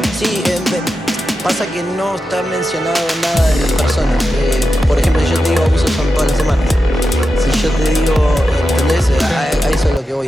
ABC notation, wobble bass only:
X:1
M:4/4
L:1/16
Q:"Swing 16ths" 1/4=144
K:Em
V:1 name="Wobble bass" clef=bass
z16 | z16 | E,,,4 D,,2 E,,,3 E,,,6- E,,,- | E,,, E,,8 G,,,2 E,,,3 E,,,2 |
E,,,4 D,,2 E,,,3 E,,,6- E,,,- | E,,, E,,2 D,,4 D,,2 z2 E,,,2 G,,,3 |]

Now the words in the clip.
Sí, eh, pasa que no está mencionado nada de las personas. Eh, por ejemplo, si yo te digo abusos son todas las semanas. Si yo te digo, ¿entendés? A, a eso es lo que voy.